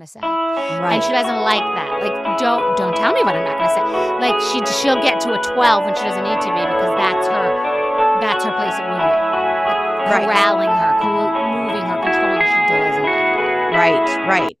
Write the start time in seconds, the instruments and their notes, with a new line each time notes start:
0.23 analog synth pad C#3 A3 G#4 B4, clean electric guitar E4
0.57 clean electric guitar C#4
0.90 clean electric guitar E4
1.24 clean electric guitar F#4
1.58 clean electric guitar G#4
1.92 clean electric guitar C#4
2.25 clean electric guitar E4
2.58 clean electric guitar B4
2.93 clean electric guitar E4
3.27 clean electric guitar C#4
3.60 clean electric guitar E4
3.94 clean electric guitar F#4
4.28 clean electric guitar G#4
4.62 clean electric guitar C#4
4.95 clean electric guitar E4
5.29 clean electric guitar B4
5.62 analog synth pad D3 B3 A4 C#5, clean electric guitar D4
5.96 clean electric guitar B3
6.30 clean electric guitar D4
6.64 clean electric guitar E4
6.97 clean electric guitar F#4
7.31 clean electric guitar B3
7.64 clean electric guitar D4
7.98 clean electric guitar A4
8.31 analog synth pad F#3 A3 E5 G#5, clean electric guitar F#4
8.65 clean electric guitar C#4
8.99 clean electric guitar E4
9.33 clean electric guitar F#4
9.67 clean electric guitar G#4
9.99 clean electric guitar C#4
10.33 clean electric guitar E4
10.67 clean electric guitar A4
11.01 fingered electric bass A1, analog synth pad B2 A3 B3 G#4, clean electric guitar E4
11.35 clean electric guitar C#4
11.53 fingered electric bass A1
11.69 fingered electric bass A1, clean electric guitar E4
12.03 fingered electric bass B1, electric slide guitar E4, clean electric guitar F#4
12.36 fingered electric bass A1, clean electric guitar G#4
12.41 electric slide guitar G#4
12.70 fingered electric bass A2, clean electric guitar C#4
13.04 fingered electric bass A1, clean electric guitar E4, electric slide guitar F#4
13.38 fingered electric bass A1, clean electric guitar B4
13.72 fingered electric bass A1, analog synth pad C#4, clean electric guitar E4, electric slide guitar E4
14.06 clean electric guitar C#4
14.22 fingered electric bass A1
14.39 fingered electric bass A1, clean electric guitar E4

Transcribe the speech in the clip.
to say." right. And she doesn't like that. Like, don't don't tell me what I'm not going to say. Like she she'll get to a 12 when she doesn't need to be because that's her that's her place of wounding. Right. corralling her, cor- moving her, controlling her. She doesn't like that. Right, right.